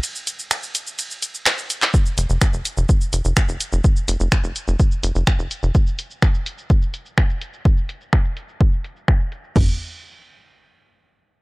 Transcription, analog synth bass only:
X:1
M:4/4
L:1/16
Q:1/4=126
K:Cphr
V:1 name="Analog synth bass" clef=bass
z16 | z2 F,,, F,,, z F,,, z F,,, z2 F,,, F,,, z F,,, z F,,, | z2 F,,, F,,, z F,,, z F,,, z2 F,,, F,,, z F,,, z F,,, | z16 |
z16 | F,,,2 z12 z2 |]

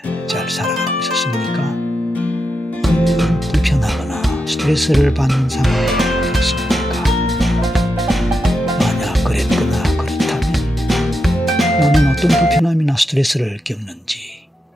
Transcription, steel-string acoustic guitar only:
X:1
M:4/4
L:1/8
Q:"Swing" 1/4=172
K:Fmix
V:1 name="Steel-string acoustic guitar"
[F,,C,F,A,CF]4 [F,A,CF]3 [F,A,CF] | [B,,F,B,DF]4 [F,B,DF]3 [B,DF] | [F,,C,F,A,CF]4 [F,A,CF]3 [F,A,CF] | [E,B,EG]4 [B,EG]3 [B,EG] |
[F,,C,F,A,CF] [F,A,CF] [F,,C,F,A,CF] [F,A,CF] [F,A,CF] [F,A,CF] [F,,C,F,A,CF] [F,A,CF] | [B,,F,B,DF] [B,DF] [B,,F,B,DF] [B,DF] [F,B,DF] [B,DF] [B,,F,B,DF] [B,DF] | [F,,C,F,A,CF] [F,A,CF] [F,,C,F,A,CF] [F,A,CF] [F,A,CF] [F,A,CF] [F,,C,F,A,CF] [F,A,CF] | [E,B,EG] [B,EG] [E,B,EG] [B,EG] [E,B,EG] [B,EG] [E,B,EG] [B,EG] |
[F,,C,F,A,CA] [F,A,CA] [F,,C,F,A,CA] [F,A,CA] [F,A,CA] [F,A,CA] [F,,C,F,A,CA] [F,A,CA] |]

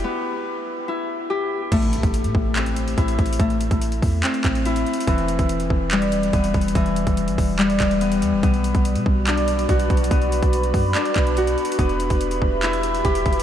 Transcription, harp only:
X:1
M:4/4
L:1/8
Q:1/4=143
K:Em
V:1 name="Harp"
[B,EG]4 E2 G2 | A,4 C2 E2 | A,4 C2 E2 | E,4 G,2 B,2 |
E,4 G,2 B,2 | B,4 D2 F2 | B,4 D2 F2 | B,4 E2 G2 |]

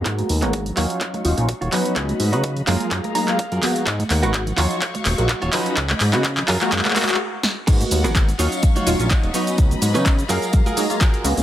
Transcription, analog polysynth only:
X:1
M:4/4
L:1/16
Q:"Swing 16ths" 1/4=126
K:G#dor
V:1 name="Analog polysynth"
[G,A,B,F]2 z [G,A,B,F]2 z [F,CDe]4 [F,CDE] [F,CDE] z2 [F,B,CD]2- | [F,B,CD]3 [F,B,CD]2 z [F,G,A,E]4 [F,G,A,D] [F,G,A,E] z2 [G,A,B,F]2 | z3 [G,A,B,F]2 z [F,CDE]2 z3 [G,A,F]2 z [F,CDE]2 | z3 [G,A,B,F] z3 [G,A,F] [G,A,F]2 [G,A,F]2 z4 |
[G,A,B,F]3 [G,A,B,F]2 z [F,CDe]4 [F,CDE] [F,CDE] z2 [F,B,CD]2- | [F,B,CD]3 [F,B,CD]2 z [F,G,A,e]4 [F,G,A,D] [F,G,A,E] z2 [G,A,B,F]2 |]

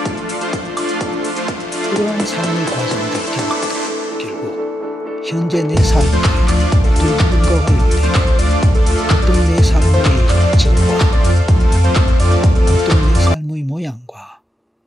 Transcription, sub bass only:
X:1
M:4/4
L:1/8
Q:1/4=126
K:Dm
V:1 name="Sub bass" clef=bass
z D,, z D,, z D,, z2 | z8 | z8 | D,, D,, D,, D,, D,, D,, D,, D,, |
D,, D,, D,, D,, D,, D,, D,, D,, | F,, F,, F,, F,, F,, F,, F,, F,, | F,, F,, F,, F,, F,, F,, F,, F,, |]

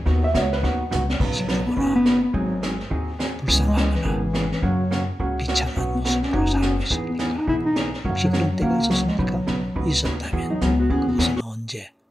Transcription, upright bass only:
X:1
M:4/4
L:1/8
Q:"Swing" 1/4=210
K:B
V:1 name="Upright bass" clef=bass
D,,2 C,,2 D,,2 C,,2 | B,,,4 F,,,4 | G,,,4 D,,4 | C,,4 G,,,4 |
F,,4 C,,4 | B,,,4 F,,,4 | E,,4 B,,,4 | F,,4 C,,4 |
B,,,2 B,,,2 C,,2 D,,2 | E,,2 C,,2 D,,2 E,,2 |]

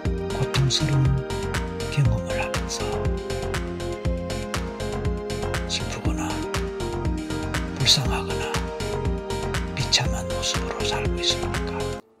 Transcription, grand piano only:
X:1
M:4/4
L:1/16
Q:1/4=120
K:Fm
V:1 name="Grand piano"
z2 [G,B,EB]4 [G,B,EB]4 [G,B,EB]4 [G,B,EB] z | z2 [A,CFc]4 [A,CFc]4 [A,CFc]4 [A,CFc] z | z2 [A,CFc]4 [A,CFc]4 [A,CFc] [A,CFc]3 [G,B,EB]2- | [G,B,EB]2 [G,B,EB]4 [G,B,EB]4 [G,B,EB]4 [G,B,EB] z |
z2 [G,B,EB]4 [G,B,EB]4 [G,B,EB]4 [G,B,EB] z | z2 [A,CFc]4 [A,CFc]4 [A,CFc]4 [A,CFc] z |]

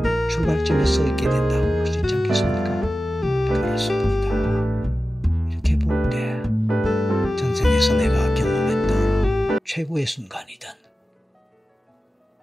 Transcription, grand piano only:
X:1
M:3/4
L:1/8
Q:"Swing" 1/4=150
K:Cm
V:1 name="Grand piano"
z3 [G,CFB]3 | [B,^D^Gc]3 z2 [=G,,_C=A=d=e]- | [K:Flyd] [G,,_CAde]2 z3 [A,DGB]- | [A,DGB]2 z [A,DGB]3 |
z4 z [A,DGB]- | [A,DGB]2 z [A,DGB]2 [G,CFA] | z3 [A,DGB]3 | [A,DGB]3 z2 [A,DGB] |]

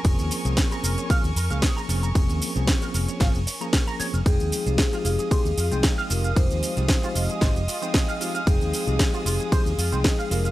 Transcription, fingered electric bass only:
X:1
M:4/4
L:1/16
Q:"Swing 16ths" 1/4=114
K:Fm
V:1 name="Fingered electric bass" clef=bass
F,,, E,, z C,, z2 F,,, z2 E,, F,, D,, z2 F,,,2 | F,,, E,, z C,, z2 F,,, z A,,, F,,, z4 z F,,, | F,,, E,, z C,, z2 F,,, z2 E,, F,, C,, z2 F,,,2 | F,,, E,, z C,, z2 F,,, z A,,, F,,, z6 |
F,,, E,, z C,, z2 F,,, z2 E,, F,, C,, z2 F,,,2 |]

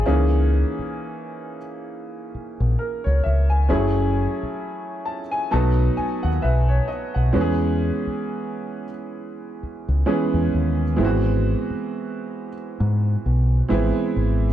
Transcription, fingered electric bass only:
X:1
M:4/4
L:1/16
Q:"Swing 16ths" 1/4=66
K:Elyd
V:1 name="Fingered electric bass" clef=bass
C,,3 z8 A,,, z C,, C,,2 | F,,,3 z4 z B,,,2 z D,, B,,,2 z B,,, | E,,3 z8 C,, z E,, D,,2 | G,,,3 z4 z G,,2 B,,,2 G,,, z G,,,2 |]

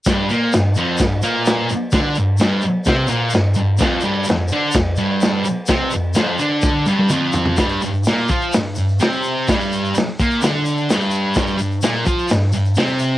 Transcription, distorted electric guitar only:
X:1
M:4/4
L:1/8
Q:1/4=127
K:Flyd
V:1 name="Distorted electric guitar" clef=bass
[G,,G,] [_B,,_B,] G,, [F,,F,] G,, [B,,B,]2 z | [D,D] G,, [G,,G,] z [C,C] [_B,,_B,] G,, G,, | [F,,F,] [G,,G,] F,, [D,D] F,, [G,,G,]2 z | [C,C] F,, [F,,F,] [D,D]2 [G,,G,] [F,,F,]2 |
[G,,G,] G,, [_B,,_B,] [F,F] G,, G,, [C,C]2 | [G,,G,]2 z [_B,,_B,] [D,D]2 [G,,G,]2 | [G,,G,] G,, [_B,,_B,] [F,F] G,, G,, [C,C]2 |]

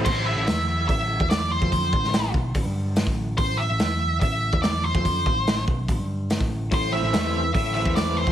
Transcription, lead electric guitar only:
X:1
M:4/4
L:1/8
Q:1/4=144
K:Am
V:1 name="Lead electric guitar"
c e3 e2 d c- | c3 z4 z | c e3 e2 d c- | c3 z4 z |
c e3 e e d c |]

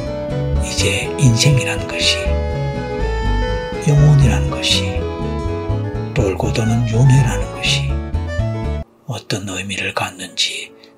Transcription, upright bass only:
X:1
M:4/4
L:1/8
Q:"Swing" 1/4=244
K:A
V:1 name="Upright bass" clef=bass
B,,,2 C,,2 D,, z F,,2 | E,,2 B,,2 G,,2 F,, z | E,,2 D,,2 C,,2 B,,,2 | A,,,2 =G,,,2 ^G,,, z A,,,2 |
B,,,2 C,,2 ^D,,2 F,,2 | E,,2 D,,2 F,,2 G,,2 | A,,2 E,,2 C,, z A,,,2 | F,,,2 G,,,2 A,,,2 C,,2 |
D,,2 E,,2 A,,2 D,,2 |]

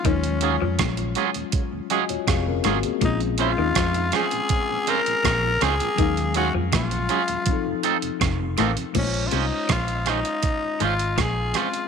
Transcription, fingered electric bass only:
X:1
M:4/4
L:1/16
Q:1/4=81
K:Bbm
V:1 name="Fingered electric bass" clef=bass
E,,3 F,, B,,,2 z6 F,,,2 A,,, z | B,,,3 E,, F,,2 z6 B,,,2 D,, z | E,,3 F,, B,,,2 z6 F,,,2 =A,,, z | B,,,2 C,, z B,,,3 z3 A,,,2 B,,,2 z2 |]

